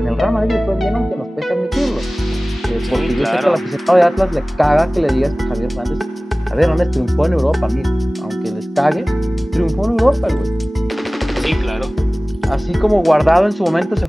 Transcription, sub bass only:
Already playing: A1
1.72 E1
2.18 G#1
2.64 F#1
2.95 E1
4.17 E1
4.63 F#1
5.09 G#1
5.40 E1
5.86 E1
6.31 A1
6.62 B1
7.08 C#2
7.54 B1
7.85 B1
9.07 A1
9.53 A1
9.99 B1
10.29 A1
10.75 A1
11.21 F#1
11.52 E1
11.98 G#1
12.44 F#1
12.74 E1
13.97 E1

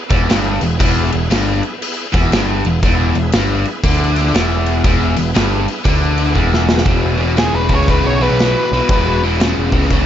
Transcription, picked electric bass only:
0.10 E1
0.30 G1
0.61 E1
0.80 E1
1.14 E1
1.30 G1
2.14 E1
2.32 G1
2.65 E1
2.83 E1
3.15 E1
3.34 G1
3.84 D2
4.34 E1
4.84 E1
5.19 E1
5.36 G1
5.85 D2
6.35 E1
6.86 E1
7.53 E1
7.69 C#2
8.04 B1
8.30 B1
8.72 B1
8.90 E1
9.57 E1
9.73 C#2

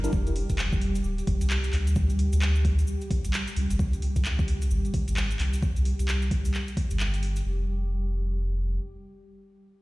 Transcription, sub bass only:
0.13 F1
0.50 F1
1.05 D1
1.27 F1
1.41 C2
1.73 D2
2.33 D2
3.11 C2
3.25 A1
3.57 C#2
3.70 G#1
3.79 C#2
4.16 C#2
4.71 G#1
4.94 C#2
5.08 G#1
5.40 C2
5.99 C2
6.91 G1
7.46 F1

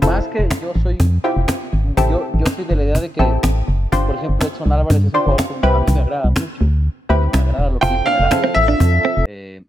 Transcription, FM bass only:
0.02 F1
0.39 F1
0.75 A1
1.00 F2
1.36 F1
1.73 G#1
1.97 A1
2.34 A1
2.70 G1
3.19 A1
3.44 A1
3.68 F#1
3.92 G1
4.29 G1
4.66 C2
4.90 G2
5.27 G1
5.63 C2
5.87 C2
6.24 C2
6.61 D2
7.10 D2
7.34 C2
7.58 E1
7.83 F1
8.19 F1
8.56 A1
8.80 F2
9.17 F1

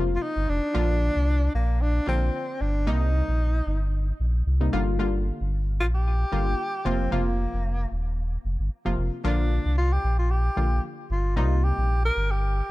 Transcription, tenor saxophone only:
0.16 F4
0.22 D#4
0.49 D4
1.55 A#3
1.82 D4
2.08 C4
2.61 D4
2.88 D#4
5.80 F4
5.95 G4
6.86 C4
7.13 A#3
9.25 D4
9.78 F4
9.92 G4
10.19 F4
10.31 G4
11.11 F4
11.37 F4
11.64 G4
12.05 A#4
12.31 G4

